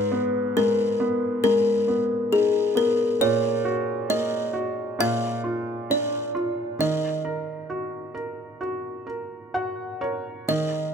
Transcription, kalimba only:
Already playing: B4
0.57 A#4
1.44 A#4
2.32 G#4
2.77 A#4
3.21 C#5
4.10 D#5
5.01 F5
5.91 D5
6.81 D#5
10.49 D#5

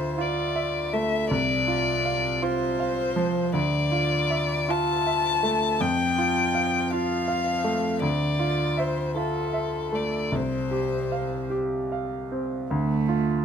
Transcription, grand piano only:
Already playing: D2 F4 E5
0.18 F4
0.56 E5
0.93 A3
1.31 C2
1.67 F4
2.05 F5
2.42 F4
2.80 F5
3.16 F3
3.53 D2
3.91 F4
4.30 E5
4.69 F4
5.07 E5
5.43 A3
5.80 F2
6.18 F4
6.54 F5
6.92 F4
7.28 F5
7.64 A3
8.02 D2
8.39 F4
8.77 E5
9.16 F4
9.53 E5
9.92 A3
10.32 C2
10.71 G4
11.12 F5
11.50 G4
11.92 F5
12.32 C4
12.71 D2
13.08 F4

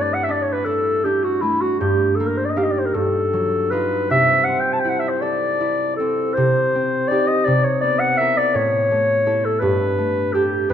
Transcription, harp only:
Already playing: G2 A3 E4 G4 A4 D5 E5
0.29 D4
0.66 E4
1.05 D4
1.42 A3
1.81 G2
2.20 A#3
2.56 D#4 G4
2.94 G2
3.33 F#3
3.72 D#4 F4
4.10 C3
4.48 C4
4.85 E4
5.22 A4
5.60 E4
6.00 C4
6.37 C3
6.75 C4
7.11 D#4 G4
7.47 C3
7.83 B3
8.19 E4 A#4
8.54 A2
8.91 A3
9.26 E4 A4
9.62 G2
9.98 A3
10.34 G4 A4
10.70 F2

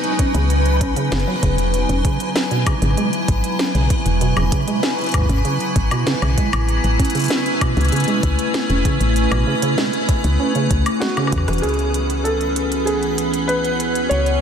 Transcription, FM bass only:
0.35 C#2
0.81 B1
1.12 F#1
1.43 E1
1.89 E1
2.82 G#1
3.28 G#1
3.75 B1
4.06 E1
4.37 E1
5.29 G#1
5.76 G#1
6.22 B1
6.53 A1
6.84 A1
7.77 C#2
8.23 C#2
8.70 E1
9.01 A1
9.31 A1
10.24 C#2
10.71 C#2
11.32 E2
11.48 E1
11.63 C#2
14.11 C#2

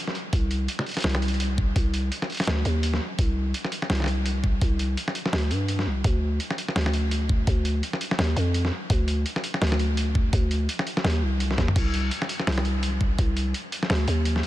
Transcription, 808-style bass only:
0.33 C2
1.04 C2
1.76 C2
2.47 D2
2.65 D#2
3.19 C2
3.90 C2
4.62 C2
5.33 D2
5.51 G2
5.86 C2
6.04 D2
6.76 D2
7.47 D2
8.19 D#2
8.36 F2
8.90 D2
9.62 D2
10.33 D2
11.04 D#2
11.22 C2
11.58 D#2
11.76 C2
12.47 C2
13.19 C2
13.90 D2
14.08 D#2

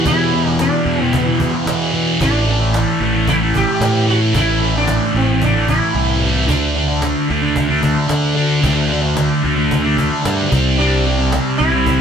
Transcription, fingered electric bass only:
0.06 E2
0.85 E2
1.66 E3
2.21 A1
3.00 A1
3.80 A2
4.35 A1
5.14 A1
5.95 C2
6.49 D2
7.30 D2
8.10 D3
8.63 D2
9.44 D2
10.25 G2
10.52 C2
11.60 C2

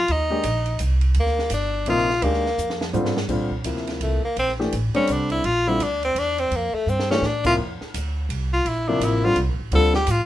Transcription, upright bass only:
0.09 D#2
0.44 A#1
0.80 C2
1.16 D2
1.50 G1
1.86 A#1
2.22 D2
2.58 F2
2.94 G2
3.28 A#1
3.65 D2
4.01 C2
4.36 A#1
4.73 A1
5.09 C2
5.44 A#1
5.80 D2
6.15 E2
6.51 F2
6.73 muted upright bass stroke
6.86 G2
7.22 A2
7.58 F2
7.82 muted upright bass stroke
7.94 D2
8.29 C2
8.65 A#1
9.00 A1
9.36 C2
9.49 A#1
9.59 A1
9.71 D2
10.07 A2
10.19 F2

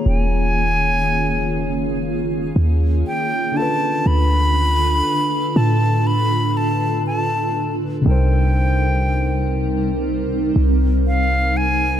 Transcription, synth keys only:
Already playing: D#3 A#3 F4 G#4 C#5
3.52 D3 D4
3.57 F4 A4
3.62 B4
8.01 C3 G3
8.06 D#4 A#4
8.11 C5

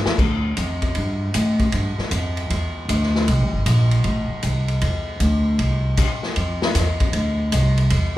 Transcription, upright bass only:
0.06 muted upright bass stroke
0.18 D2
0.57 F2
0.96 G2
1.35 A2
1.73 G2
1.98 muted upright bass stroke
2.11 F2
2.50 E2
2.89 D2
3.28 C2
3.40 A1
3.53 G1
3.66 A#1
4.04 A1
4.31 muted upright bass stroke
4.43 C2
4.82 E2
5.20 D2
5.59 C2
6.37 F2
6.75 E2
7.13 D2
7.52 C2
7.91 E2

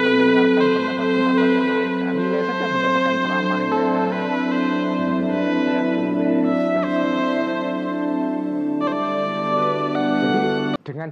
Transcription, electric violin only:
Already playing: B4
0.61 C5
1.00 C5
1.38 B4
2.16 C5
3.72 A4
4.12 B4
4.52 C5
5.31 B4
6.46 E5
6.84 C5
8.81 D5
8.87 C5
8.92 D5
9.95 F#5

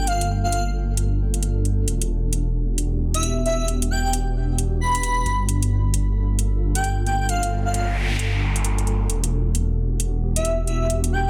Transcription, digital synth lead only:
0.07 F5
0.44 F5
0.53 F5
3.15 E5
3.46 E5
3.60 E5
3.91 G5
4.05 G5
4.81 B5
6.75 G5
7.06 G5
7.21 G5
7.29 F5
7.66 F5
7.74 F5
10.36 E5
10.67 E5
10.81 E5
11.13 G5
11.26 G5

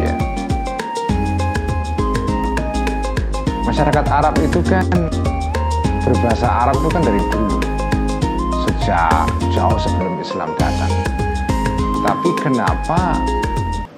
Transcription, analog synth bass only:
Already playing: D#2
1.09 F2
1.55 D#2
1.98 G#1
2.28 A#1
2.74 A#1
2.87 G#1
3.17 G#1
3.47 A#1
3.93 G#1
4.36 D#2
4.66 F2
5.12 F2
5.25 D#2
5.55 D#2
5.84 F2
6.30 D#2
6.74 G#1
7.03 A#1
7.49 A#1
7.62 G#1
7.92 G#1
8.22 A#1
8.68 G#1
9.11 D#2
9.41 F2
9.87 F2
10.60 F2
11.06 C2
11.49 G#1
12.97 A#1
13.43 F1

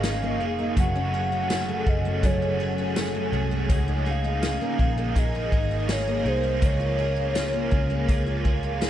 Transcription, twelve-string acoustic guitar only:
Already playing: C#3 A#3 D#4
0.04 G#4
0.22 A#3
0.40 G#4
0.59 A#3
0.77 F#2 G#4
0.95 C#4
1.14 G#4
1.32 C#4
1.50 G#4
1.68 A3
1.87 G#4
2.05 A3
2.23 F#2 G#4
2.42 C#4
2.60 G#4
2.78 C#4
2.96 G#4
3.15 A3
3.33 G#4
3.51 A3
3.70 C#3 G#4
3.88 D#4
4.06 G#4
4.24 D#4
4.43 G#4
4.61 A#3
4.79 G#4
4.98 A#3
5.17 G#4
5.35 D#4
5.53 G#4
5.71 D#4
5.89 G#4
6.07 A#3
6.26 G#4
6.43 A#3
6.62 C#3 G#4
6.80 F4
6.99 G#4
7.17 F4
7.35 G#4
7.53 A#3
7.71 G#4
7.90 A#3
8.08 G#4
8.26 F4
8.45 G#4
8.63 F4
8.81 G#4

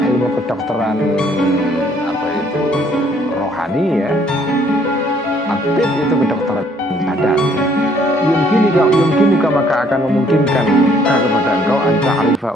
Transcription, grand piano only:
0.21 B4
0.59 F#5
0.98 D5
1.37 B4
1.75 C#5
2.14 F#5
2.53 D5
2.92 B4
3.31 C#5
3.69 E5
4.08 C#5
4.47 A4
4.85 B4
5.24 E5
5.63 C#5
6.02 A4
6.41 B4
6.79 F#5
7.18 E5
7.56 C#5
7.95 D5
8.34 F#5
8.72 E5
9.11 C#5
9.50 D5
9.89 E5
10.28 C#5
10.66 A4
11.05 B4
11.44 E5
11.82 C#5
12.21 A4

